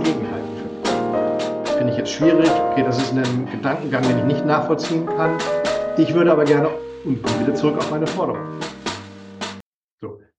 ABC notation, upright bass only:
X:1
M:4/4
L:1/8
Q:"Swing" 1/4=75
K:Gphr
V:1 name="Upright bass" clef=bass
(3C,, A,,, F,,, B,,,2 C,,2 F,,,2 | G,,,2 D,,2 E,,2 D,,2 | C,,2 E,,2 (3F,, E,, C,, G,,2 |]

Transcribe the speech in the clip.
gegenhalten für mich. Das finde ich jetzt schwierig. Okay, das ist ein Gedankengang, den ich nicht nachvollziehen kann. Ich würde aber gerne und komme wieder zurück auf meine Forderung. So.